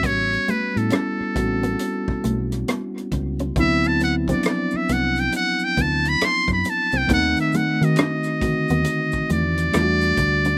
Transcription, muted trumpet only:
X:1
M:4/4
L:1/16
Q:"Swing 16ths" 1/4=68
K:Ador
V:1 name="Muted trumpet"
^c2 B A8 z4 z | e a f d d e f g f g a b c' b a g | f e f ^d6- d =d6 |]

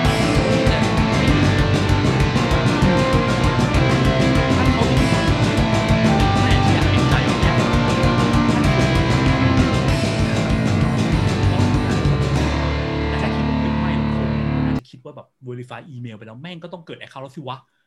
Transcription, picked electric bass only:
X:1
M:4/4
L:1/8
Q:1/4=195
K:Dm
V:1 name="Picked electric bass" clef=bass
A,,, A,,, A,,,2 A,,, A,,, A,,, D,, | G,,, G,,, G,,, G,,, G,,, C,, A,,, B,,, | B,,, B,,, B,,,2 B,,, B,,, B,,, B,,, | C,, C,, C,, C,, C,, F,, E,, C,, |
A,,, A,,, A,,,2 A,,, A,,, A,,, D,, | G,,, G,,, G,,, G,,, G,,, C,, =B,,, _B,,, | B,,, B,,, B,,,2 B,,, B,,, B,,, D,, | C,, C,, C,, C,, C,, F,, E,, C,, |
A,,, A,,, A,,, A,,, A,,, G,,, C,, A,,, | G,,, G,,, G,,, G,,, G,,, D,,, ^C,,2 | D,,,8- | D,,,8 |]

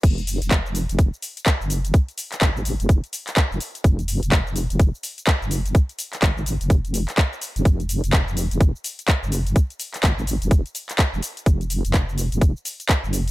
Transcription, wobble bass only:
X:1
M:4/4
L:1/16
Q:"Swing 16ths" 1/4=126
K:Fphr
V:1 name="Wobble bass" clef=bass
F,,,3 F,,,4 F,,,2 z4 G,,,3 | z4 A,,,3 F,,,2 z4 F,,, z2 | F,,,3 F,,,4 F,,,2 z4 G,,,3 | z4 A,,,3 F,,,4 z4 F,,, |
F,,,3 F,,,4 F,,,2 z4 G,,,3 | z4 A,,,3 F,,,2 z4 F,,, z2 | F,,,3 F,,,4 F,,,2 z4 G,,,3 |]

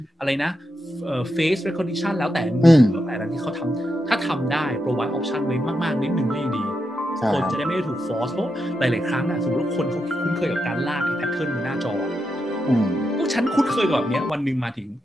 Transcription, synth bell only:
X:1
M:4/4
L:1/8
Q:1/4=134
K:Ddor
V:1 name="Synth bell"
z d' e'2 z4 | z4 z f'2 g' | z f' g'2 z4 | z4 e' d'2 c' |
z d' e'2 z4 | z4 z f'2 g' | z f' g'2 z4 | z4 e' d'2 c' |]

